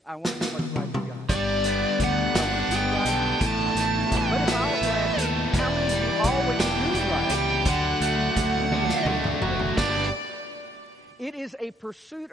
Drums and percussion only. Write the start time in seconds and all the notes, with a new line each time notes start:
0.25 snare
0.41 snare
0.59 high tom
0.76 mid tom
0.94 mid tom
1.29 kick, closed hi-hat
1.64 closed hi-hat
2.00 kick, closed hi-hat
2.35 snare, closed hi-hat
2.71 closed hi-hat
3.06 closed hi-hat
3.41 kick, closed hi-hat
3.77 closed hi-hat
4.12 kick, closed hi-hat
4.48 snare, closed hi-hat
4.83 closed hi-hat
5.19 closed hi-hat
5.54 kick, closed hi-hat
5.89 closed hi-hat
6.24 kick, closed hi-hat
6.60 snare, closed hi-hat
6.95 closed hi-hat
7.30 closed hi-hat
7.65 kick, closed hi-hat
8.02 closed hi-hat
8.37 kick, closed hi-hat
8.71 high tom
8.89 snare
9.06 mid tom
9.24 mid tom
9.42 floor tom
9.59 floor tom
9.77 kick, snare